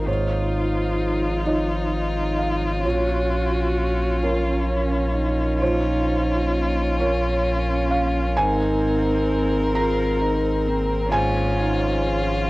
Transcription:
Already playing: sub bass G#1, felt piano D#4 A#4, ambient pad D#4
0.06 felt piano G#2 C#5, ambient pad F3 C#5, viola D#4, cello F4, violin F4
1.46 cello D#4, felt piano D#4 F4 C#5 D#5
2.38 felt piano F5
2.84 sub bass A#1, felt piano A#2 C#5, ambient pad F#3 F5, viola C#4, cello F#4
4.23 felt piano C#4 F4 A#4 C#5, cello F4
4.70 cello C#4
5.16 cello D#4
5.61 felt piano A#2 C5, ambient pad A#3 C#4, violin F4
6.99 felt piano C#4 F4 A#4 C#5, cello C#4
7.91 felt piano F5
8.35 sub bass G#1, felt piano G#2 G#5, viola C4, ambient pad D#4 C5, cello D#4, violin A#4
9.75 felt piano C4 G#4 A#4 A#5, cello F4
10.21 cello D#4
10.67 cello C4
11.12 felt piano G#2 G#5, ambient pad F3 C#5, viola C#4, cello C#4, violin F4
11.59 cello D#4
12.05 cello F4

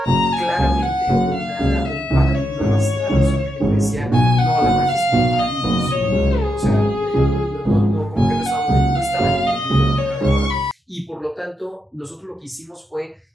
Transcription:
0.06 double bass F#1, grand piano F#2 F#3 A#3 C#4 G#4, violin A#5
0.32 violin G#5
0.58 double bass C#2, grand piano C#2 C#3 F#3 A#3 C#4 G#4
0.83 violin F#5
1.08 double bass F#1, grand piano F#2 F#3 A#3 C#4 G#4
1.34 violin F5
1.59 grand piano C#2 C#3 F#3 A#3 C#4 G#4, double bass C#2
1.85 violin E5
2.10 grand piano C#2 C#3 E3 G#3 C#4 G#4, double bass C#2
2.35 violin C#5
2.60 grand piano G#1 G#2 E3 G#3 C#4 G#4, double bass G#1
3.09 grand piano C#2 C#3 E3 G#3 C#4 G#4, double bass C#2
3.60 grand piano G#1 G#2 E3 G#3 C#4 G#4, double bass G#1
3.88 double bass A1
3.93 grand piano G#1
4.00 grand piano A1
4.06 grand piano A#1
4.11 grand piano B1 B2 D#3 F#3 B3 F#4, double bass B1, violin G#5
4.38 violin F#5
4.61 grand piano F#1 F#2 D#3 F#3 B3 F#4, double bass F#1
4.89 violin F5
5.12 grand piano B1 B2 D#3 F#3 B3 F#4, double bass B1
5.39 violin D#5
5.63 double bass F#1, grand piano F#1 F#2 D#3 F#3 B3 F#4
5.88 double bass B1, violin C#5
5.95 grand piano A#1
6.01 grand piano B1
6.07 grand piano C2
6.12 grand piano C#2 C#3 F#3 G#3 C#4 G#4, double bass C#2
6.42 violin G#4
6.62 grand piano G#1 G#2 F#3 G#3 C#4 G#4, double bass G#1
7.13 grand piano C#2 C#3 F3 G#3 C#4 G#4, double bass C#2
7.66 grand piano G#1 G#2 F3 G#3 C#4 G#4, double bass G#1
8.16 double bass F#1, grand piano F#2 F#3 A#3 C#4 G#4, violin G#5
8.47 violin F#5
8.68 double bass C#2, grand piano C#2 C#3 F#3 A#3 C#4 G#4
8.95 violin F5
9.19 double bass F#1, grand piano F#2 F#3 A#3 C#4 G#4
9.47 violin D#5
9.70 grand piano C#2 C#3 F#3 A#3 C#4 G#4, double bass C#2
9.98 violin C#5
10.20 grand piano C#2 C#3 D#3 G#3 C#4 G#4, double bass C#2
10.25 violin C#6
10.50 violin B5

